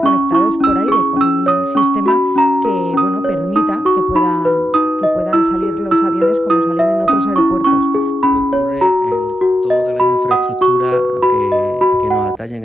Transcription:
\new Staff \with { instrumentName = "Celesta" } { \time 3/4 \key b \major \tempo 4 = 102 << { cis'''8 cis'''8 e'''8 cis'''8 e'''8 dis'''8 | cis'''8 b''8 ais''4 dis'''4 | dis'''8 cis'''8 b''4 dis'''4 | e'''4 e'''4 dis'''4 |
dis'''8 cis'''8 cis'''4 b''4 | ais''2 b''8 dis'''8 | cis'''4 b''4 b''4 | } \\ { cis'8 e'8 cis'8 gis'8 cis'8 cis''8 | cis'8 fis'8 cis'8 ais'8 cis'8 cis''8 | dis'8 fis'8 dis'8 b'8 dis'8 dis''8 | e'8 gis'8 e'8 b'8 e'8 e''8 |
cis'8 e'8 cis'8 gis'8 cis'8 cis''8 | fis'8 ais'8 fis'8 dis''8 fis'8 fis''8 | fis'8 b'8 fis'8 dis''8 fis'8 fis''8 | } >> }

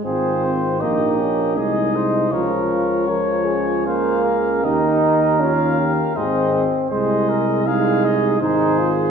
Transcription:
<<
  \new Staff \with { instrumentName = "Cornet" } { \time 3/4 \key aes \major \tempo 4 = 79 c''4 ees''4 ees''4 | des''2 f''4 | ees''4 f''4 ees''8 r8 | ees''4 f''8 ees''8 c''4 | }
  \new Staff \with { instrumentName = "Trumpet" } { \time 3/4 \key aes \major aes'8 c''8 g'4 aes'8 c''8 | bes'4 des''4 c''8 bes'8 | bes'2 c''8 r8 | c''8 bes'8 aes'4 aes'4 | }
  \new Staff \with { instrumentName = "French horn" } { \time 3/4 \key aes \major f'4 ees'8 des'8 ees'4 | f'8 f'8 bes'8 aes'4. | g'4 f'8 g'8 aes'8 r8 | aes'4 ees'4 ees'8 f'8 | }
  \new Staff \with { instrumentName = "Trombone" } { \time 3/4 \key aes \major c'4 bes4 aes4 | f4 f4 bes4 | ees'4 des'8 r8 c'4 | aes4 aes4 ees'8 r8 | }
  \new Staff \with { instrumentName = "Tuba" } { \clef bass \time 3/4 \key aes \major aes,,4 bes,,4 c,4 | des,2. | ees,2 aes,,8 r8 | c,2 aes,,4 | }
>>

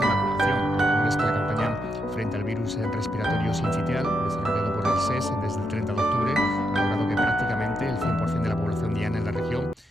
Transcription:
<<
  \new Staff \with { instrumentName = "Grand piano" } { \time 2/4 \key e \minor \tempo 4 = 75 <b'' b'''>8 <g'' g'''>8 <fis'' fis'''>8 <e'' e'''>8 | <dis'' dis'''>4 r8 <b' b''>8 | <g'' g'''>8 <e'' e'''>8 <d'' d'''>8 <e'' e'''>8 | <d'' d'''>4. <d'' d'''>8 |
<b'' b'''>8 <g'' g'''>8 <fis'' fis'''>4 | <e'' e'''>4. b'8 | }
  \new Staff \with { instrumentName = "Grand piano" } { \clef bass \time 2/4 \key e \minor <g,, g,>16 g16 <d' b'>16 d16 g16 d16 <d' b'>16 g16 | b,,16 fis16 <b b'>16 fis,16 fis16 fis,16 b16 fis16 | <e,, e,>16 g16 <b b'>16 b,16 g16 b,16 <b b'>16 g16 | <fis,, fis,>16 a16 <d' a'>16 fis16 a16 fis16 <d' a'>16 a16 |
<g,, g,>16 b16 <d' g'>16 d16 b,,16 b16 <dis' a'>16 fis,16 | <e,, e,>16 b16 <e' g'>16 b,16 b16 b,16 <e' g'>16 b16 | }
>>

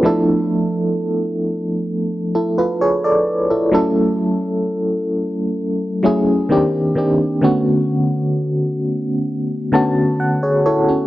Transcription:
\new Staff \with { instrumentName = "FM electric piano" } { \time 4/4 \key d \lydian \tempo 4 = 65 << { b16 r2 r16 <e' a'>16 <f' b'>16 <gis' cis''>16 <a' d''>8 <e' a'>16~ | <e' a'>16 r2. r8. | r2 r8 a''8 fis''16 <gis' cis''>16 <e' a' cis''>16 <cis' fis'>16 | } \\ { <f a d' e' a'>2 r2 | <fis a cis' e' a'>2 r8 <fis a cis' e' gis'>8 <ees bes c' d' g'>8 <ees bes c' d' g'>8 | <d a b cis' fis'>2 r8 <d a b cis' fis'>4 r8 | } >> }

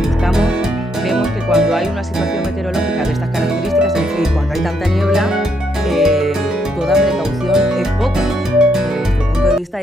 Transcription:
<<
  \new Staff \with { instrumentName = "Resonator guitar played with a steel bar" } { \time 4/4 \key e \mixolydian \tempo 4 = 200 r8 a'8 gis'8 fis'8 gis'8 a'8 b'8 b'8 | cis''8 d''8 e''8 f''8 e''4.~ e''16 r16 | r2 gis'4. cis''8 | d''8 e''8 cis''8 c''8 b'8 e'8 gis'8 b'8 |
cis''8 d''8 e''8 fis''8 gis''8 fis''8 e''8 d''8 | cis''8 a'8 gis'8 b'8 cis''8 d''8 cis''8 bes'8 | b'8 d''8 r8 cis''8 b'8 cis''8 e''8 cis''8 | d''8 cis''8 b'8 a'8 b'8 cis''8 d''8 dis''8 | }
  \new Staff \with { instrumentName = "Steel-string acoustic guitar" } { \time 4/4 \key e \mixolydian << { r4 <e gis b e'>4 r4 <e gis b e'>8 <b e'>8 | r4 <e a cis' e'>4 r4 <e a cis' e'>4 | r4 <e gis b e'>4 r4 <e gis b e'>8 <b e'>8 | r4 <e gis b e'>4 r2 |
r4 <fis gis cis' gis'>4 r4 <fis gis cis' gis'>8 <cis' gis'>8 | r4 <fis gis cis' gis'>4 r4 <fis gis cis' gis'>8 <cis' gis'>8 | r4 <fis b d' fis'>4 r4 <fis b d' fis'>8 <d' fis'>8 | r4 <fis b d' fis'>4 r2 | } \\ { e,2 b,2 | a,2 e,2 | e,2 b,2 | e,2 d4 e4 |
fis2 cis2 | fis2 cis2 | b,2 fis,2 | b,2 a,4 b,4 | } >> }
  \new Staff \with { instrumentName = "Upright bass" } { \clef bass \time 4/4 \key e \mixolydian e,,2 b,,2 | a,,2 e,2 | e,2 b,,2 | e,2 d,4 e,4 |
fis,2 cis,2 | fis,2 cis,2 | b,,2 fis,,2 | b,,2 fis,,2 | }
>>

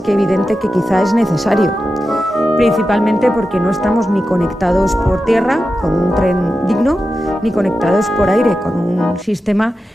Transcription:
<<
  \new Staff \with { instrumentName = "Muted trumpet" } { \time 2/4 \key gis \minor \tempo 4 = 104 gis'8. cis''16 b'8 ais'8 | gis'8 g'8 gis'8 e''8 | dis''8. b'16 ais'8 ais'8 | gis'8. ais'16 b'8. r16 |
ais'8. cis''16 b'8 ais'8 | gis'8 g'8 gis'8. r16 | g'8. r8 ais'16 gis'8~ | gis'4. r8 | }
  \new Staff \with { instrumentName = "Accordion" } { \time 2/4 \key gis \minor r8 <gis b dis'>8 r8 <gis b dis'>8 | r8 <gis cis' e'>8 r8 <gis cis' e'>8 | r8 <g ais dis'>8 r8 <g ais dis'>8 | r8 <gis b dis'>8 r8 <gis b dis'>8 |
r8 <ais cis' e'>8 r8 <ais cis' e'>8 | r8 <gis b dis'>8 r8 <gis b dis'>8 | r8 <g ais dis'>8 r8 <g ais dis'>8 | r8 <gis b dis'>8 r8 <gis b dis'>8 | }
  \new Staff \with { instrumentName = "Tuba" } { \clef bass \time 2/4 \key gis \minor gis,,4 b,,4 | cis,4 d,4 | dis,4 ais,,4 | gis,,4 dis,4 |
ais,,4 e,4 | gis,,4 cis,4 | dis,4 ais,,4 | gis,,4 ais,,4 | }
>>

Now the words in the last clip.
que evidente que quizá es necesario principalmente porque no estamos ni conectados por tierra con un tren digno, ni conectados por aire con un sistema